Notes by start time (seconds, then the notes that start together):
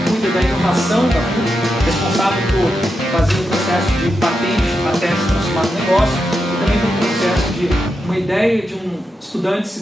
0.07 snare, open hi-hat
0.23 A#2 A#3
0.39 C3 C4, kick, open hi-hat
0.56 F2 F3
0.77 snare, open hi-hat
1.08 A#2 A#3, kick, open hi-hat
1.24 G2 G3
1.43 A#2 A#3, snare
1.63 snare
1.78 G2 G3, kick, crash
1.89 snare
2.13 muted distorted electric guitar stroke, snare, open hi-hat
2.31 A#2 A#3
2.49 kick, open hi-hat
2.66 G2 G3
2.83 snare, open hi-hat
2.99 C3 C4
3.18 G2, kick, open hi-hat
3.27 snare
3.34 muted distorted electric guitar stroke
3.51 G2 G3, snare, open hi-hat
3.87 C3 C4, kick, open hi-hat
4.06 G2
4.22 A#2 A#3, snare, open hi-hat
4.50 snare
4.57 F2 F3, kick, open hi-hat
4.68 snare
4.94 muted distorted electric guitar stroke, snare, open hi-hat
5.10 G2 G3
5.29 kick, open hi-hat
5.43 F2 F3
5.64 snare, open hi-hat
5.79 A#2 A#3
5.96 C3 C4, kick, open hi-hat
6.13 F2 F3
6.33 snare, open hi-hat
6.66 A#2 A#3, kick, open hi-hat
6.83 G2 G3
6.99 A#2 A#3, snare, open hi-hat
7.20 snare
7.35 G2 D3 G3, kick, snare
7.70 G2 D3 G3, kick, crash